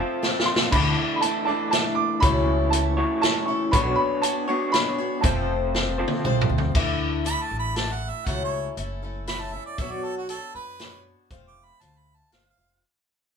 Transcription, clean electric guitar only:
Already playing: C4 F4 A4 C5
0.00 F3
0.71 D3 E3 A3 D4 A4 D5
1.47 D3 E3 A3 D4 A4 D5
2.22 C#3 E3 A3 E4 F#4 C#5
2.97 C#3 E3 A3 E4 F#4 C#5
3.72 B3 D4 F#4 C#5
4.48 B3 D4 F#4 C#5
5.22 F3 C4 F4 A4 C5
5.98 F3 C4 F4 A4 C5

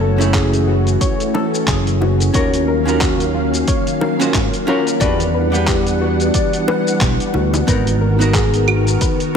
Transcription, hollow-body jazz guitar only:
0.18 A3 C#4 E4 G#4
2.34 C#4 F4 F#4 A#4
2.85 C#4 F4 F#4 A#4
4.20 C#4 F4 F#4 C5
4.67 C#4 F4 F#4 A#4
5.00 D4 F#4 G4 B4
5.52 D4 G4 B4 F#5
7.67 B3 D#4 F#4 A#4
8.19 B3 D#4 F#4 A#4

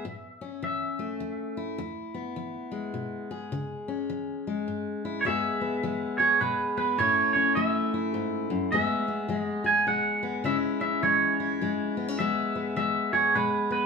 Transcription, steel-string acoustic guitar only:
0.05 A2
0.41 C#4
0.62 E3
0.99 A3
1.20 E2
1.57 E4
1.78 E2
2.14 B3
2.36 E3
2.72 G#3
2.94 B2
3.31 G#4
3.52 C#3
3.88 C#4
4.10 E3
4.47 G#3
4.68 G#2
5.05 E4
5.25 E2 G#3 B3 G#4
5.61 B3
5.83 E3 G#3
6.20 G#4
6.41 B2 G#3
6.77 B3
6.98 A2 A3 C#4 E4
7.36 C#4
7.56 E3 A3
7.94 E4
8.14 G#2
8.50 F#2
8.72 E2 G#3 B3 G#4
9.08 B3
9.28 E3 G#3
9.64 G#4
9.87 B2 G#3
10.23 B3
10.44 C#3 G#3 C#4 E4
10.81 C#4
11.03 E3 G#3
11.40 E4
11.61 G#2 G#3
11.97 B3
12.08 C#4
12.19 E2 G#3 B3 G#4
12.55 B3
12.76 E3 G#3
13.13 G#4
13.35 B2 G#3
13.71 B3

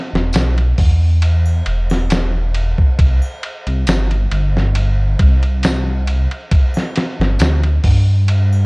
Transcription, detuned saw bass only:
0.13 E1
0.34 B1
0.78 E2
1.66 E1
2.99 C2
3.67 C2
3.87 G1
4.31 G1
5.19 C2
7.20 G1
7.40 D2
7.84 G2

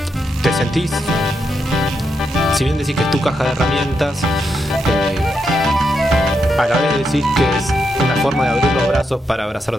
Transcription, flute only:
4.73 E5
4.89 D5
5.05 D5
5.20 G5
5.35 A5
5.50 G5
5.65 B5
5.98 E5
6.30 D5
7.23 B5
7.37 G5
7.52 A5
7.69 G5
8.01 G5
8.17 G5
8.33 G5
8.80 D5

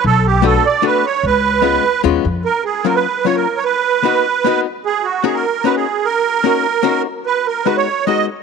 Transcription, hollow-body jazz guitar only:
0.42 A3 B3 D4 F#4
0.82 A3 B3 D4 F#4
1.62 G#3 B3 C#4 F4
2.04 G#3 B3 C#4 F4
2.85 F#3 A#3 C#4 F4
3.25 F#3 A#3 C#4 F4
4.03 A#3 B3 D#4 F#4
4.44 A#3 B3 D#4 F#4
5.24 A#3 C#4 D#4 F#4
5.64 A#3 C#4 D#4 F#4
6.44 A#3 C#4 D#4 F#4
6.83 A#3 C#4 D#4 F#4
7.66 G#3 B3 D#4 F#4
8.07 G#3 B3 D#4 F#4

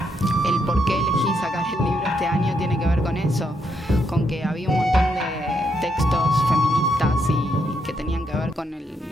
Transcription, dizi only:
0.22 D6
0.68 D6
0.74 C#6
1.27 A5
1.81 G#5
4.68 F#5
5.47 G#5
5.74 A5
5.99 C#6

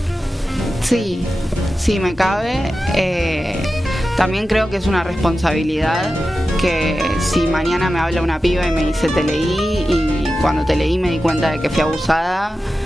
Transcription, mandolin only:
5.95 E5
6.03 F5
6.48 C#5
6.68 C5
7.00 C#5
7.33 D#5
7.65 F5
8.63 E5
9.08 D5
9.28 C5
9.58 D#5
9.92 F5
10.25 A5
11.28 F5
11.75 C#5
11.93 C5

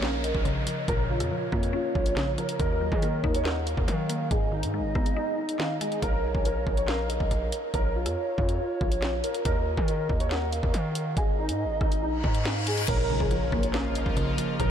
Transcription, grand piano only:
0.02 A#4
0.88 A#4
1.10 F4
1.52 F4
1.74 F4
1.95 F4
2.38 A#4
2.60 A#4
2.92 G#4
3.02 A#4
3.35 C#5
3.45 A#4
4.31 G#4
4.53 D#4
4.95 D#4
5.17 D#4
5.38 D#4
5.81 G#4
6.02 A#4
6.35 G#4
6.45 A#4
6.77 C#5
6.88 A#4
7.74 A#4
7.95 F4
8.38 F4
8.60 F4
8.81 F4
9.24 A#4
9.45 A#4
9.77 G#4
9.88 A#4
10.20 C#5
10.31 A#4
11.17 G#4
11.39 D#4
11.81 D#4
12.03 D#4
12.24 D#4
12.67 G#4
12.88 A#4
13.20 G#4
13.31 A#4
13.63 C#5
13.74 A#4
14.60 A#4

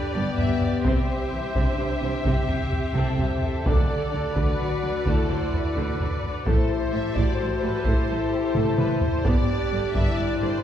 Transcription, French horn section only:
Already playing: D4
0.15 B3
0.85 C4
1.56 D4
2.27 C4
3.65 A4
4.37 F#4
5.06 E4
5.78 D4
6.47 E4
7.17 F#4
7.86 E4
9.24 G4
9.93 E4

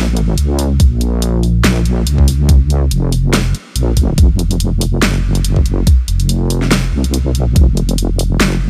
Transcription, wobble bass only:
Already playing: A#1
0.12 A1
0.38 C#2
0.80 A#1
1.64 A#1
2.07 C#2
2.91 F1
3.76 A#1
4.18 F1
5.02 F#1
6.08 F1
6.93 C2
7.37 B1
7.56 F1
8.40 F#1

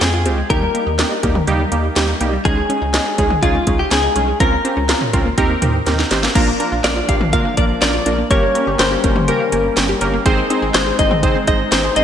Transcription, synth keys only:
0.01 G#3 C4 F4 G#4
0.26 G#3 C4 F4 G4
0.50 G3 A#3 D#4 G4
0.74 G3 A#3 D#4 G4
0.99 G3 A#3 D#4 G4
1.23 G3 A#3 D#4 G4
1.47 G3 A#3 D#4 G4
1.72 G3 A#3 D#4 G4
1.96 G3 A#3 D#4 G4
2.21 G3 A#3 D#4 G4
2.45 G#3 C#4 D#4 G#4
2.69 G#3 C#4 D#4 G#4
2.94 G#3 C#4 D#4 G#4
3.18 G#3 C#4 D#4 G#4
3.43 G#3 C#4 D#4 G#4
3.67 G#3 C#4 D#4 G#4
3.91 G#3 C#4 D#4 G#4
4.16 G#3 C#4 D#4 G#4
4.40 C4 C#4 F4 A#4
4.65 C4 C#4 F4 G4
4.89 C4 C#4 F4 A#4
5.13 C4 C#4 F4 A#4
5.38 C4 D#4 G4 A#4
5.62 C4 D#4 G4 A#4
5.87 C4 D#4 G4 A#4
6.11 C4 D#4 G4 C5
6.35 A#3 D4 F4 A#4
6.60 A#3 D4 F4 A#4
6.84 A#3 D4 F4 A#4
7.08 A#3 D4 F4 G4
7.33 A#3 D4 F4 A#4
7.57 A#3 D4 F4 A#4
7.82 A#3 D4 F4 A#4
8.06 A#3 D4 F4 A#4
8.31 A#3 C#4 G4 A#4
8.55 A#3 C#4 G4 A#4
8.79 A#3 C#4 G4 A#4
9.04 A#3 C#4 G4 A#4
9.28 A#3 C#4 G4 A#4
9.52 A#3 C#4 G4 A#4
9.77 A#3 C#4 G4 A#4
10.01 A#3 C#4 G4 A#4
10.26 C4 D#4 G#4 C5
10.50 C4 D#4 G#4 C5
10.74 C4 D#4 G#4 C5
10.99 C4 D#4 G#4 C5
11.23 C4 D#4 G#4 C5
11.48 C4 D#4 G#4 C5
11.72 C4 D#4 G#4 C5
11.96 C4 D#4 G#4 C5

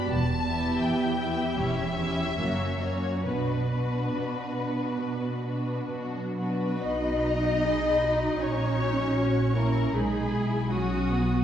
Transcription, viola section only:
0.46 B3 E4
1.19 B3 E4
1.59 C#4 E4
1.98 C#4 E4
2.38 A#3 C#4
2.81 A#3 C#4
3.26 B3 D4
3.70 B3 D4
4.59 B3 D4
5.47 B3 D4
6.36 B3 D4
6.83 B3 F#4
7.63 D#4 G#4
8.02 F#4
8.40 F#4
9.18 C#4 F#4
9.55 E4
9.94 D#4
10.34 E4
10.72 C#4 F#4
11.11 B3

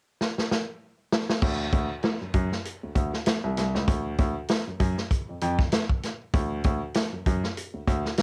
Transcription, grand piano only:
1.42 D2
1.73 D2
2.21 F#2
2.35 F#2
2.84 D2
2.96 D2
3.44 C2
3.58 C2
3.75 C#2
3.88 D2
4.19 D2
4.67 F#2
4.80 F#2
5.29 F2
5.42 F2
6.34 D2
6.65 D2
7.12 F#2
7.27 F#2
7.74 D2
7.87 D2

